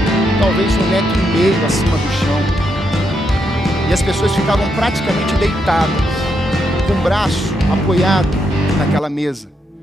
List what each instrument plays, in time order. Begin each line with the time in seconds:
Already playing: overdriven electric guitar G4 G5
0.04 distorted electric guitar A2 E3 A3, picked electric bass A2, snare, crash
0.24 picked electric bass G1, distorted electric guitar A2 E3 A3, overdriven electric guitar A4 A5
0.41 picked electric bass A1, distorted electric guitar A2 E3 A3, overdriven electric guitar E4 E5, kick, crash
0.59 distorted electric guitar A2 E3 A3, picked electric bass A2
0.70 kick
0.77 picked electric bass A1, distorted electric guitar A2 E3 A3, snare, crash
0.95 distorted electric guitar A2 E3 A3
1.14 picked electric bass A1, distorted electric guitar A2 E3 A3, kick, snare
1.32 picked electric bass G2, distorted electric guitar A2 E3 A3, snare
1.50 distorted electric guitar A2 E3 A3, picked electric bass A2, snare
1.68 picked electric bass G1, distorted electric guitar A2 E3 A3, snare
1.86 picked electric bass G1, overdriven electric guitar B3 B4, kick, crash
2.05 picked electric bass G1, overdriven electric guitar C4 C5
2.21 picked electric bass G1, overdriven electric guitar D4 D5, snare, open hi-hat
2.49 kick
2.57 picked electric bass G1, overdriven electric guitar D4 D5, kick, open hi-hat
2.75 picked electric bass G1
2.92 picked electric bass G1, snare, open hi-hat
3.10 picked electric bass D2, overdriven electric guitar B4
3.14 overdriven electric guitar B3
3.29 picked electric bass E1, overdriven electric guitar G3 G4, kick, open hi-hat
3.46 picked electric bass E1, overdriven electric guitar G3 G4
3.64 picked electric bass E1, snare, open hi-hat
3.92 kick
4.01 picked electric bass E1, kick, open hi-hat
4.18 picked electric bass E1
4.36 picked electric bass C#2, snare, open hi-hat
4.55 picked electric bass D2, overdriven electric guitar A3 A4, kick
4.72 picked electric bass D2, open hi-hat
4.92 picked electric bass D2
5.08 picked electric bass D2, overdriven electric guitar D4 D5, snare, open hi-hat
5.29 overdriven electric guitar D4 D5
5.36 kick
5.44 picked electric bass D2, overdriven electric guitar E4 E5, kick, open hi-hat
5.64 picked electric bass D2
5.80 picked electric bass D2, snare, open hi-hat
5.85 overdriven electric guitar D4 D5
5.99 picked electric bass F1, overdriven electric guitar C4, kick
6.03 overdriven electric guitar C5
6.17 picked electric bass F1, open hi-hat
6.35 picked electric bass F1
6.52 picked electric bass F1, snare, open hi-hat
6.79 kick
6.87 picked electric bass F1, kick, open hi-hat
7.08 picked electric bass F1
7.25 picked electric bass F1, snare, open hi-hat
7.43 picked electric bass A1
7.59 picked electric bass G1, distorted electric guitar G2 D3 G3, kick, open hi-hat
7.77 picked electric bass G1, distorted electric guitar G2 D3
7.96 picked electric bass G1, distorted electric guitar G2 D3 G3, snare, open hi-hat
8.15 distorted electric guitar G2 D3
8.24 kick
8.32 picked electric bass G1, distorted electric guitar G2 D3, kick, open hi-hat
8.51 picked electric bass G1, distorted electric guitar G2 D3 G3
8.68 picked electric bass G1, distorted electric guitar G2 D3, snare, open hi-hat
8.85 distorted electric guitar G2 D3, picked electric bass G2